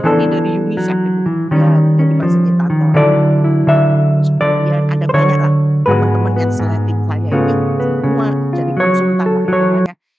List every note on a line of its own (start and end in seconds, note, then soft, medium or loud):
0.04 1.25 E3 medium
0.04 0.77 B3 medium
0.04 1.47 D4 soft
0.04 2.95 A4 medium
0.77 1.26 F#3 medium
1.26 1.50 E3 medium
1.51 2.22 D#3 medium
1.51 2.93 G3 soft
1.51 1.98 C#4 soft
1.99 2.93 C#4 soft
2.23 2.69 F3 medium
2.70 2.95 D#3 medium
2.94 3.66 D3 medium
2.94 5.86 F#3 soft
2.94 3.43 E4 soft
2.94 5.84 A4 soft
2.94 3.68 D5 loud
3.44 5.84 E4 soft
3.67 4.40 D3 medium
3.67 4.40 E5 loud
4.41 5.13 D3 medium
4.41 5.09 D5 loud
5.09 5.14 C5 medium
5.14 5.83 D3 medium
5.14 5.85 C#5 medium
5.86 6.58 G#2 medium
5.86 7.30 G#3 medium
5.86 6.35 B3 soft
5.86 7.30 F#4 soft
5.86 8.77 B4 medium
6.36 7.32 B3 soft
6.59 7.32 G#2 medium
7.32 8.02 C#3 medium
7.32 8.74 A3 soft
7.32 7.78 B3 soft
7.32 8.52 F4 soft
7.80 8.77 B3 soft
8.04 8.77 C#3 medium
8.53 8.74 F4 soft
8.77 9.47 F#3 medium
8.77 9.51 C#5 medium
9.26 9.86 A4 soft
9.48 9.86 F#3 medium
9.53 9.86 C#5 medium